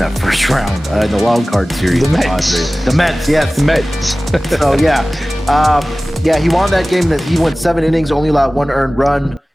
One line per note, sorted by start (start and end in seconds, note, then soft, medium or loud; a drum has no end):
0.00 0.15 G1 medium
0.00 7.49 G3 medium
0.00 7.49 C4 medium
0.00 2.02 G4 loud
0.16 0.66 F1 loud
0.16 kick loud
0.16 closed hi-hat medium
0.16 ride medium
0.16 shaker medium
0.24 snare soft
0.33 snare loud
0.33 closed hi-hat medium
0.33 open hi-hat medium
0.33 ride medium
0.42 snare soft
0.50 open hi-hat medium
0.50 ride medium
0.50 shaker medium
0.59 snare soft
0.67 1.17 D2 loud
0.67 0.74 D4 medium
0.67 0.74 G4 medium
0.67 0.74 D5 medium
0.67 kick loud
0.67 closed hi-hat medium
0.67 ride medium
0.76 cross-stick soft
0.76 ride soft
0.76 shaker soft
0.84 closed hi-hat medium
0.84 ride medium
0.84 shaker medium
1.02 snare loud
1.02 closed hi-hat medium
1.02 ride medium
1.10 cross-stick soft
1.10 shaker soft
1.19 1.25 D4 medium
1.19 1.25 G4 medium
1.19 1.25 D5 loud
1.19 closed hi-hat medium
1.19 ride medium
1.19 shaker medium
1.27 snare soft
1.27 ride soft
1.36 closed hi-hat medium
1.36 ride medium
1.44 shaker soft
1.53 kick loud
1.53 closed hi-hat medium
1.53 ride medium
1.53 shaker medium
1.70 2.03 G1 loud
1.70 snare loud
1.70 closed hi-hat medium
1.70 ride medium
1.79 kick loud
1.79 snare soft
1.87 kick medium
1.87 snare medium
1.87 open hi-hat medium
1.87 ride medium
1.87 shaker medium
1.92 snare medium
1.92 ride medium
1.96 snare loud
1.96 ride medium
2.04 2.89 G1 loud
2.04 2.11 D4 medium
2.04 2.11 G4 medium
2.04 7.51 A#4 loud
2.04 2.11 D5 medium
2.04 kick loud
2.04 closed hi-hat medium
2.04 ride medium
2.13 cross-stick soft
2.13 snare soft
2.13 shaker soft
2.22 closed hi-hat medium
2.22 ride medium
2.22 shaker medium
2.39 snare loud
2.39 closed hi-hat medium
2.39 ride medium
2.47 cross-stick soft
2.47 shaker soft
2.56 2.63 D4 medium
2.56 2.63 G4 medium
2.56 2.63 D5 loud
2.56 closed hi-hat medium
2.56 ride medium
2.56 shaker medium
2.65 snare soft
2.73 closed hi-hat medium
2.73 ride medium
2.90 3.40 F1 loud
2.90 kick loud
2.90 closed hi-hat medium
2.90 ride medium
2.90 shaker medium
2.99 snare soft
3.07 snare loud
3.07 closed hi-hat medium
3.07 open hi-hat medium
3.07 ride medium
3.16 snare soft
3.24 open hi-hat medium
3.24 ride medium
3.24 shaker medium
3.33 snare soft
3.41 3.48 D4 medium
3.41 3.48 G4 medium
3.41 3.48 D5 medium
3.41 kick loud
3.41 closed hi-hat medium
3.41 ride medium
3.50 cross-stick soft
3.50 ride soft
3.50 shaker soft
3.59 4.77 G1 loud
3.59 closed hi-hat medium
3.59 ride medium
3.59 shaker medium
3.76 snare loud
3.76 closed hi-hat loud
3.76 ride medium
3.85 cross-stick soft
3.85 shaker soft
3.93 4.00 D4 medium
3.93 4.00 G4 medium
3.93 4.00 D5 loud
3.93 closed hi-hat medium
3.93 ride medium
3.93 shaker medium
4.02 snare soft
4.02 ride soft
4.10 closed hi-hat medium
4.10 ride medium
4.19 shaker soft
4.27 kick loud
4.27 closed hi-hat medium
4.27 ride medium
4.27 shaker medium
4.44 snare loud
4.44 closed hi-hat medium
4.44 ride medium
4.53 kick loud
4.53 snare soft
4.62 kick medium
4.62 open hi-hat medium
4.62 ride medium
4.62 shaker medium
4.70 snare soft
4.78 5.63 G1 loud
4.78 4.85 D4 medium
4.78 4.85 G4 medium
4.78 4.85 D5 medium
4.78 kick loud
4.78 closed hi-hat loud
4.78 ride medium
4.87 cross-stick soft
4.87 snare soft
4.87 shaker soft
4.96 closed hi-hat medium
4.96 ride medium
4.96 shaker medium
5.13 snare loud
5.13 closed hi-hat loud
5.13 ride medium
5.22 cross-stick soft
5.22 shaker soft
5.30 5.37 D4 medium
5.30 5.37 G4 medium
5.30 5.37 D5 loud
5.30 closed hi-hat medium
5.30 ride medium
5.30 shaker medium
5.39 snare soft
5.47 closed hi-hat loud
5.47 ride medium
5.65 6.15 F1 loud
5.65 kick loud
5.65 closed hi-hat medium
5.65 ride medium
5.65 shaker medium
5.82 snare loud
5.82 closed hi-hat loud
5.82 open hi-hat medium
5.82 ride medium
5.90 snare soft
5.99 open hi-hat medium
5.99 ride medium
5.99 shaker medium
6.07 snare soft
6.16 kick loud
6.16 closed hi-hat loud
6.16 ride medium
6.25 cross-stick soft
6.25 ride soft
6.25 shaker soft
6.33 6.83 A#1 loud
6.33 snare loud
6.33 closed hi-hat medium
6.33 ride medium
6.33 shaker medium
6.50 snare loud
6.50 closed hi-hat loud
6.50 ride medium
6.59 cross-stick soft
6.59 snare soft
6.59 shaker soft
6.67 6.74 D4 medium
6.67 6.74 G4 medium
6.67 6.74 D5 medium
6.67 kick medium
6.67 closed hi-hat medium
6.67 ride medium
6.67 shaker medium
6.76 snare soft
6.76 ride soft
6.85 snare medium
6.85 closed hi-hat loud
6.85 ride medium
6.89 snare medium
6.89 ride medium
6.93 snare loud
6.93 ride medium
6.93 shaker soft
7.02 7.18 G#1 loud
7.02 kick loud
7.02 closed hi-hat medium
7.02 ride medium
7.02 shaker medium
7.19 snare loud
7.19 closed hi-hat loud
7.19 high tom medium
7.19 ride medium
7.27 kick loud
7.27 snare medium
7.27 snare soft
7.27 shaker soft
7.36 7.52 G1 loud
7.36 kick medium
7.36 snare loud
7.36 open hi-hat medium
7.36 ride medium
7.36 shaker medium
7.45 snare medium
7.53 9.37 G1 medium
7.53 9.37 G3 medium
7.53 7.60 D4 medium
7.53 9.37 D4 medium
7.53 9.37 G4 loud
7.53 7.60 G4 medium
7.53 7.60 D5 medium
7.53 downlifter medium
7.62 snare soft
7.70 closed hi-hat medium
7.87 snare loud
7.87 closed hi-hat medium
8.04 8.11 D4 medium
8.04 8.11 G4 medium
8.04 8.11 D5 loud
8.22 closed hi-hat medium
8.39 closed hi-hat medium
8.56 snare loud
8.56 closed hi-hat medium
8.73 closed hi-hat medium
8.90 8.97 D4 medium
8.90 8.97 G4 medium
8.90 8.97 D5 medium
8.90 closed hi-hat medium
9.07 closed hi-hat medium
9.24 snare loud
9.24 closed hi-hat loud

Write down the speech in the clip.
that first round uh, in the wild card series? The, the Mets. Padres. The Mets, yes. The Mets. so yeah, um, yeah, he won that game. That he went seven innings, only allowed one earned run,